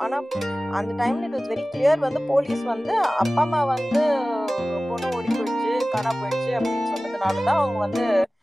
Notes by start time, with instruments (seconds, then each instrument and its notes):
Already playing: nylon-string guitar C4 D4 F#4, mandolin C5
0.31 nylon-string guitar G2, mandolin C5
0.41 mandolin A#4
1.04 nylon-string guitar A#3 D4 G4
1.38 nylon-string guitar D#5
1.56 nylon-string guitar D5
1.74 nylon-string guitar D3 D5
2.11 nylon-string guitar C5
2.47 nylon-string guitar A#3 D4 G4 A#4, mandolin D5
2.85 nylon-string guitar D5
3.04 mandolin D#5
3.20 nylon-string guitar A#2
3.25 mandolin D5
3.77 mandolin C5
3.91 nylon-string guitar A#3 C4 D4, mandolin A#4
4.48 mandolin C5
4.58 nylon-string guitar F2
4.98 mandolin A4
5.02 mandolin G4
5.12 mandolin A4
5.27 nylon-string guitar A#3 C4 D4, mandolin A#4
5.34 mandolin C5
5.47 mandolin A#4
5.80 mandolin C5
5.94 nylon-string guitar C3, mandolin A#4
6.03 mandolin A4
6.10 mandolin A#4
6.31 mandolin C5
6.59 nylon-string guitar A#3 C4 E4
6.65 mandolin A4
6.96 mandolin A#4
7.25 nylon-string guitar G2
7.29 mandolin C5
7.92 nylon-string guitar A#3 C4 E4, mandolin D5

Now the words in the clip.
ஆனா அந்த டைம்ல இட் வாஸ் வெரி கிளியர் வந்து போலீஸ் வந்து அப்பா அம்மா வந்து பொண்ணு ஓடி போயிடுச்சு காணா போயிடுச்சு அப்படின்னு சொன்னதுனால தான் அவங்க வந்து